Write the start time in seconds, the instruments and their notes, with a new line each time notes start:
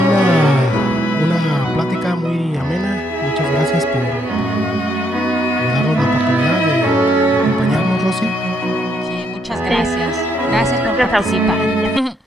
Already playing: grand piano A#1 C#4 E4 G4, cello C#4, viola G4, violin C#5
0.13 cello B3
0.42 cello A#3
0.73 grand piano B1 B3 E4 G#4, cello G#3, viola E4, violin B4
1.64 grand piano B1 B3 D#4 F#4, viola F#5
1.94 viola E5
2.25 viola D#5
2.55 grand piano E2, cello B3, viola G#4, violin E5
3.14 cello E4
3.43 grand piano B3 E4 G#4, cello C#4
4.02 cello B3
4.29 grand piano F#2, cello A3, viola F#4, violin D#5
4.71 cello G#3
4.85 cello A3
5.12 grand piano B3 D#4 B4, cello B3, violin D#5
5.70 cello A3
5.97 grand piano G#2 B3 E4 B4, cello B3, viola E4, violin E5
6.40 violin D#5
6.54 cello E4
6.83 grand piano F#2 A3 C#4 F#4, cello C#4, viola A4, violin C#5
7.42 cello A3
7.72 grand piano B1, cello F#3, viola F#4, violin D#5
8.62 grand piano B3 D#4 F#4
9.50 grand piano E2, cello B3, viola G#4, violin E5
10.09 cello E4
10.38 grand piano B3 E4 G#4, cello C#4, viola E4
10.97 cello B3
11.24 grand piano F#2, cello A3, viola A4, violin D#5
11.68 cello G#3
11.82 cello A3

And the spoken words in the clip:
una, una plática muy amena. Muchas gracias por, por, por darnos la oportunidad de, de acompañarnos, Rosy. Sí, muchas gracias. Gracias por participar. Ya,